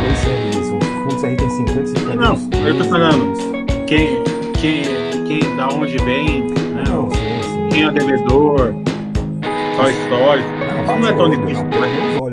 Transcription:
Already playing: G#1 F#3 B3 D#4 F#4 B4 C#5 D#5 C#6
0.10 B3 D#4 F#4, floor tom
0.23 F#3 B3 D#4 G#4, kick, closed hi-hat
0.52 F#3 B3 G#4, closed hi-hat
0.81 F#3 B3 B4, snare, closed hi-hat
1.09 F#3 B3, closed hi-hat
1.24 C#5
1.38 F#3 B3 B4, kick, closed hi-hat
1.67 F#3 B3 G#4, kick, closed hi-hat
1.95 F#3 B3, snare, closed hi-hat
2.25 F#3 B3, kick, closed hi-hat
2.52 A#3 C#4 F#4, kick, closed hi-hat
2.80 A#3 C#4 F#4, closed hi-hat
3.09 A#3 C#4 A#4, snare, closed hi-hat
3.39 A#3 C#4, closed hi-hat
3.54 C#5
3.68 A#3 C#4 C#5, kick, closed hi-hat
3.96 A#3 C#4 A#4, kick, closed hi-hat
4.25 A#3 C#4, snare, closed hi-hat
4.41 snare
4.54 E3 B3 E4, kick, closed hi-hat
4.83 E3 B3 E4 G#4, closed hi-hat
5.11 E3 B3 G#4, closed hi-hat
5.41 E3 B3 B4, snare, closed hi-hat
5.70 E3 B3, closed hi-hat
5.81 C#5
5.98 E3 B3 B4, kick, closed hi-hat
6.26 E3 B3 G#4, kick, closed hi-hat
6.56 E3 B3, snare, closed hi-hat
6.86 E3 B3, kick, closed hi-hat
7.12 G#4, kick, closed hi-hat
7.16 D#3 G#3 C#4
7.40 G#4, closed hi-hat
7.45 D#3 G#3
7.71 D#3 G#3, snare, closed hi-hat
7.97 G#4, closed hi-hat
8.02 D#3 G#3
8.29 D#3 G#3, kick, closed hi-hat
8.58 D#3 G#3, kick, closed hi-hat
8.86 D#3 G#3, snare, closed hi-hat
9.15 D#3 G#3, kick, closed hi-hat
9.43 G#2 D#3 G#3 B3 D#4 G#4 B4
10.61 C#5
10.89 B4
11.71 G#2 D#3 G#3 B3 D#4 G#4 B4
12.02 G#4

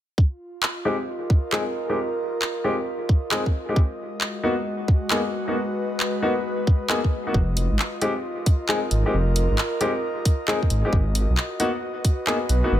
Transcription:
0.18 F4, kick
0.61 D#5, clap
0.85 G#3 C4 D#4 G4
0.98 A#4
1.30 kick
1.52 G#3 C4 D#4 G#4, clap
1.89 G#3 C4 D#4 G4
2.42 clap
2.64 G#3 C4 D#4 G4
3.09 kick
3.31 G#3 C4 D#4 G#4, clap
3.46 kick
3.69 G#3 C4 D#4 G4
3.76 G#3, kick
4.01 F#4
4.21 clap
4.43 A#3 B3 D#4 F#4
4.88 kick
5.10 A#3 B3 D#4 G#4 B4, clap
5.48 A#3 B3 D#4 F#4
6.00 clap
6.22 A#3 B3 D#4 F#4
6.67 kick
6.90 A#3 B3 D#4 G#4, clap
7.04 kick
7.27 A#3 B3 D#4 F#4
7.34 F1 F4, kick
7.57 open hi-hat
7.72 G#1
7.79 clap
8.02 G#3 C4 D#4 G4, open hi-hat
8.28 A#4
8.46 kick, open hi-hat
8.69 G#3 C4 D#4 G#4, clap
8.91 G#1, open hi-hat
9.06 G#3 C4 D#4 G4
9.14 F1
9.36 open hi-hat
9.51 G#1
9.58 clap
9.81 G#3 C4 D#4 G4, open hi-hat
10.25 kick, open hi-hat
10.48 G#3 C4 D#4 G#4, clap
10.63 kick
10.70 G#1, open hi-hat
10.85 G#3 C4 D#4 G4
10.93 G#1 F#4, kick
11.15 open hi-hat
11.30 B1
11.37 clap
11.60 A#3 B3 D#4 F#4 B4, open hi-hat
12.05 kick, open hi-hat
12.27 A#3 B3 D#4 G#4, clap
12.49 B1, open hi-hat
12.64 A#3 B3 D#4 F#4
12.72 G#1

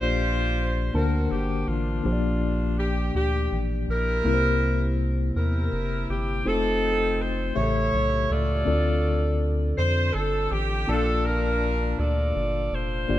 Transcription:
Already playing: A#1 A#2 A#3 D4 F4 G4 C5 D5
0.94 D2 D3 A#3 D4 F#4 A#4 C5 A5
1.32 G1 G4
1.68 A1 D4 F4
2.03 A#1 A#2 F3 A#3 D4 G4 C5
2.13 D5
2.79 G4
3.15 D2 G4
3.52 A1
3.88 A#1 E4 G4 A#4
4.24 C2 C3 A#3 C4 E4 G4 A#4
4.34 C5
5.36 E2 E4 G4 A#4
5.72 F1
6.10 G1 G4
6.45 F1 A3 C4 D#4 F4 A4 C5
7.21 C5
7.55 A1 A2 C#3 A3 E4 G4 C5 C#5 E5
7.62 A4
7.94 B1
8.30 C#2 F4 A4 D5
8.65 D2 D3 C4 D4 F4 A4 D5
9.78 F2 C5
10.13 G1 A4
10.51 A1 G4
10.87 A#1 A#2 A#3 D4 F4 A4 D5 A5
10.91 F4
11.25 D4 F4 A#4
11.98 D2 F4 A4 D5
12.36 G1
12.72 F1 F4 C5
13.08 G1 G2 A#3 D4 F4 G4 D5

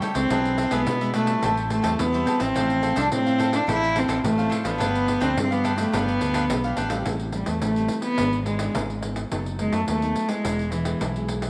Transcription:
Already playing: C#3 G3 A3 E4
0.02 G4 A4 C#5 G5, pandeiro
0.14 C#2 G#3 C4 D4 E4 A4 C#5 G5, pandeiro
0.30 B1 D4 G#4 B4 E5, pandeiro
0.45 pandeiro
0.58 D4 G#4 B4 E5, pandeiro
0.71 B1 G#3 B3 D4 E4 G#4 B4 E5, pandeiro
0.86 B2, pandeiro
1.01 G#3 D4 E4 G#4 B4 E5, pandeiro
1.14 A3 D4 G#4 B4 E5, pandeiro
1.27 G3 C4 E4, pandeiro
1.43 A1 A2 G4 C5 E5 A5, pandeiro
1.57 pandeiro
1.70 A3 G4 C5 E5 A5, pandeiro
1.82 E2 G3 C4 E4 G4 C5 E5 A5, pandeiro
1.99 E2 E3 B3, pandeiro
2.13 G3 C4 E4 C5 E5 A5, pandeiro
2.26 G4 C5 E5 A5, pandeiro
2.39 A1 F3 C4 E4 C5 E5 A5, pandeiro
2.54 A1 A2 E4 A4 C5 F5, pandeiro
2.70 pandeiro
2.81 E4 A4 C5 F5, pandeiro
2.96 C2 F3 C4 D4 E4 A4 C5 F5, pandeiro
3.12 A2 C4, pandeiro
3.25 F3 C4 E4 A4 C5 F5, pandeiro
3.38 E4 A4 C5 F5, pandeiro
3.53 F3 C4 D4 E4, pandeiro
3.67 A1 A2 D4 A4 C5 F5, pandeiro
3.72 E4
3.83 pandeiro
3.94 D4 A4 C5 F5, pandeiro
3.99 C4
4.08 A1 F3 C4 D4 E4 A4 C5 F5, pandeiro
4.23 A1 A2 A3, pandeiro
4.38 F3 C4 E4 A4 C5 F5, pandeiro
4.50 D4 A4 C5 F5, pandeiro
4.64 A1 F3 B3 D4 A4 C5 F5, pandeiro
4.78 G1 G2 D4 G4 B4 F5, pandeiro
4.95 pandeiro
5.06 D4 G4 B4 F5, pandeiro
5.20 D2 F3 B3 C4 D4 G4 B4 F5, pandeiro
5.36 G2 D3, pandeiro
5.43 C4
5.50 F3 B3 D4 G4 B4 F5, pandeiro
5.64 D4 G4 B4 F5, pandeiro
5.77 F3 A3 B3 D4, pandeiro
5.92 G1 G2 F3 B3 D4 G4 B4 F5, pandeiro
6.08 pandeiro
6.21 D2 D4 G4 B4 F5, pandeiro
6.33 F3 B3 D4 G4 B4 F5, pandeiro
6.50 B1 D3, pandeiro
6.64 F3 B3 D4 G4 B4 F5, pandeiro
6.77 A1 D4 G4 B4 F5, pandeiro
6.90 G3 C4 E4 G4 B4 F5, pandeiro
7.05 A1 A2, pandeiro
7.20 pandeiro
7.32 G3 C4 E4, pandeiro
7.46 E2 A3, pandeiro
7.62 A1 E3 A3, pandeiro
7.76 G3 C4 E4, pandeiro
7.88 pandeiro
8.02 B3, pandeiro
8.18 G#1 G#2 E3 B3 D4, pandeiro
8.33 pandeiro
8.46 E3 G#3 B3 D4, pandeiro
8.59 E3 B3 D4, pandeiro
8.75 G#1 G#2, pandeiro
8.90 pandeiro
9.03 E3 B3 D4, pandeiro
9.16 pandeiro
9.31 F#1 F#3 B3 D#4 A4, pandeiro
9.46 pandeiro
9.59 G#3 B3 D#4 A4, pandeiro
9.73 F#2 A3, pandeiro
9.88 D#2 F#3 A3, pandeiro
10.02 B3 D#4 A4, pandeiro
10.16 pandeiro
10.29 G#3 B3 E4, pandeiro
10.45 E1 E3, pandeiro
10.59 pandeiro
10.72 E3, pandeiro
10.85 G#3 B3 E4, pandeiro
11.01 B1 B2, pandeiro
11.16 G#3 B3 E4, pandeiro
11.28 pandeiro
11.42 pandeiro

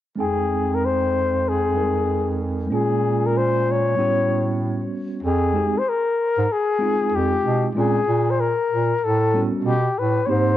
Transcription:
0.15 F2 G#3 C4 D#4
0.20 G#4 G5
0.74 A#4
0.85 C5
1.49 G#4
1.74 G3 C4 D#4 A#4
1.81 G#3
2.66 G#3 A#3 C#4
2.70 A#2 F4 G#4
3.26 A#4
3.38 C5
3.71 C#5
3.95 A2 G3 B3 C#4
4.00 F#4
5.23 F2 G#4
5.53 G#3 C4 D#4 G4
5.79 C5
5.89 A#4
6.38 G#2
6.52 G#4
6.79 G#3 C4 D#4 F4
7.12 F2 G4
7.43 B2
7.75 A#2 G#3 C4 C#4 F4 G#4
8.07 A#2
8.30 C5
8.40 A#4
8.70 A#2
9.01 A2 A4
9.33 G3 B3 C#4 F#4
9.64 B2 G4
9.97 A2 B4
10.26 G#2 A#3 C4 D#4 G4 C5 C#5

